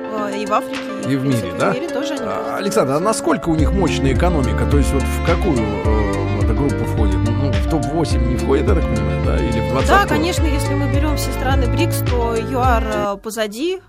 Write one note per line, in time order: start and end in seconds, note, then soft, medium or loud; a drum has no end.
0.00 1.29 D2 loud
0.00 0.17 C4 loud
0.00 1.33 F4 medium
0.00 0.17 A4 medium
0.04 0.14 A5 medium
0.17 0.45 C4 loud
0.17 0.28 A5 loud
0.32 0.42 A5 medium
0.32 closed hi-hat soft
0.46 0.73 C5 medium
0.46 0.51 A5 loud
0.46 closed hi-hat medium
0.62 0.68 C5 medium
0.74 1.02 C4 medium
0.74 0.85 C5 medium
0.74 clap medium
0.74 closed hi-hat soft
0.89 0.93 D5 loud
1.03 1.30 D5 medium
1.03 1.10 F6 medium
1.03 closed hi-hat medium
1.31 2.45 A1 medium
1.31 1.58 C#4 loud
1.31 1.41 C#5 loud
1.31 closed hi-hat soft
1.46 1.50 C#6 medium
1.60 1.87 G4 medium
1.60 1.64 A5 loud
1.60 closed hi-hat medium
1.88 2.15 C#4 loud
1.88 1.98 C#5 medium
1.88 closed hi-hat soft
2.03 2.06 E5 loud
2.16 2.44 A4 medium
2.16 2.23 G6 medium
2.16 closed hi-hat medium
2.30 2.40 A5 medium
2.45 2.61 C#4 medium
2.73 3.00 C#5 medium
3.02 3.29 C#4 loud
3.30 3.57 E5 medium
3.58 5.82 D2 medium
3.58 3.85 C4 medium
3.58 4.11 C4 medium
3.58 3.68 C5 loud
3.58 kick loud
3.58 closed hi-hat soft
3.73 3.76 C6 medium
3.87 4.14 F4 medium
3.87 3.91 A5 loud
3.87 closed hi-hat medium
4.09 4.18 E4 medium
4.15 4.42 C4 loud
4.15 4.74 D4 medium
4.15 4.25 C5 medium
4.15 kick loud
4.15 closed hi-hat soft
4.30 4.33 D5 loud
4.43 4.70 A4 medium
4.43 4.50 F6 medium
4.43 closed hi-hat medium
4.59 4.68 A5 medium
4.71 4.99 C4 medium
4.71 5.59 F4 loud
4.71 4.82 A5 loud
4.71 kick loud
4.86 4.96 A5 medium
4.86 closed hi-hat soft
5.00 5.27 C5 medium
5.00 5.04 A5 loud
5.00 closed hi-hat medium
5.15 5.21 C5 medium
5.28 5.55 C4 medium
5.28 5.38 C5 medium
5.28 kick loud
5.28 clap medium
5.28 closed hi-hat soft
5.43 5.47 D5 loud
5.56 5.86 A4 loud
5.56 5.84 D5 medium
5.56 5.63 F6 medium
5.56 closed hi-hat medium
5.85 8.09 G1 loud
5.85 6.12 D4 loud
5.85 6.15 G4 loud
5.85 5.94 D5 medium
5.85 kick loud
5.85 closed hi-hat soft
5.99 6.03 D6 medium
6.13 6.43 F4 loud
6.13 6.40 G4 medium
6.13 6.17 A#5 loud
6.13 closed hi-hat medium
6.41 6.68 D4 medium
6.41 6.96 E4 loud
6.41 6.51 D5 medium
6.41 kick loud
6.41 closed hi-hat soft
6.57 6.60 F5 loud
6.69 6.97 A#4 medium
6.69 6.76 G6 medium
6.69 closed hi-hat medium
6.84 6.93 A#5 medium
6.97 7.78 D4 medium
6.97 7.14 D4 medium
6.97 7.07 A#5 loud
6.97 kick loud
7.12 7.21 A#5 medium
7.12 closed hi-hat soft
7.26 7.53 D5 medium
7.26 7.30 A#5 medium
7.26 closed hi-hat medium
7.40 7.47 D5 medium
7.54 7.81 D4 loud
7.54 7.64 D5 medium
7.54 kick loud
7.54 clap medium
7.54 closed hi-hat soft
7.68 7.72 F5 loud
7.82 8.10 F5 medium
7.82 7.89 G6 medium
7.82 closed hi-hat medium
8.04 8.11 F4 medium
8.10 10.35 D2 loud
8.10 8.38 C4 medium
8.10 8.68 E4 medium
8.10 8.21 C5 loud
8.10 kick loud
8.10 closed hi-hat soft
8.26 8.29 C6 medium
8.39 8.66 F4 medium
8.39 8.43 A5 loud
8.39 closed hi-hat medium
8.67 8.95 C4 loud
8.67 9.25 F4 medium
8.67 8.78 C5 medium
8.67 kick loud
8.67 closed hi-hat soft
8.82 8.86 D5 loud
8.96 9.23 A4 medium
8.96 9.02 F6 medium
8.96 closed hi-hat medium
9.10 9.19 A5 medium
9.23 9.51 C4 medium
9.23 10.10 A4 loud
9.23 9.34 A5 loud
9.23 kick loud
9.38 9.48 A5 medium
9.38 closed hi-hat soft
9.52 9.79 C5 medium
9.52 9.56 A5 loud
9.52 closed hi-hat medium
9.67 9.73 C5 medium
9.80 10.08 C4 medium
9.80 9.90 C5 medium
9.80 kick loud
9.80 clap medium
9.80 closed hi-hat soft
9.96 9.99 D5 medium
10.08 10.39 C5 loud
10.08 10.36 D5 medium
10.08 10.16 F6 medium
10.08 closed hi-hat medium
10.37 12.61 A1 loud
10.37 10.64 C#4 loud
10.37 10.67 A4 loud
10.37 10.47 C#5 loud
10.37 kick loud
10.37 closed hi-hat soft
10.52 10.55 C#6 medium
10.65 10.96 G4 loud
10.65 10.93 G4 medium
10.65 10.69 A5 loud
10.65 closed hi-hat medium
10.94 11.21 C#4 loud
10.94 11.51 F4 loud
10.94 11.03 C#5 medium
10.94 kick loud
10.94 closed hi-hat soft
11.08 11.12 E5 loud
11.22 11.49 A4 medium
11.22 11.29 G6 medium
11.22 closed hi-hat medium
11.37 11.46 A5 medium
11.50 11.67 C#4 medium
11.50 12.32 E4 medium
11.50 11.60 A5 loud
11.50 kick loud
11.65 11.74 A5 medium
11.65 closed hi-hat soft
11.78 12.06 C#4 medium
11.78 11.83 A5 loud
11.78 closed hi-hat medium
11.93 11.99 C#5 medium
12.07 12.34 G4 medium
12.07 12.16 C#5 medium
12.07 kick loud
12.07 clap medium
12.07 closed hi-hat soft
12.21 12.25 E5 loud
12.34 12.63 A4 medium
12.34 12.41 G6 medium
12.34 closed hi-hat medium
12.63 13.05 D2 loud
12.63 12.91 C4 medium
12.63 13.05 C4 loud
12.63 12.73 C5 loud
12.63 kick medium
12.63 closed hi-hat soft
12.77 12.82 C6 medium
12.91 13.05 F4 medium
12.91 12.96 A5 loud
12.91 closed hi-hat medium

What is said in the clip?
Э, И в Африке, и, И в в, принципе, мире, да? в мире тоже они А, Александр, а насколько у них мощная экономика? То есть вот в какую э, эта группа входит? Ну, в топ-8 не входит, я так понимаю, да? Или в 20 Да, конечно, если мы берем все страны БРИКС, то ЮАР э, позади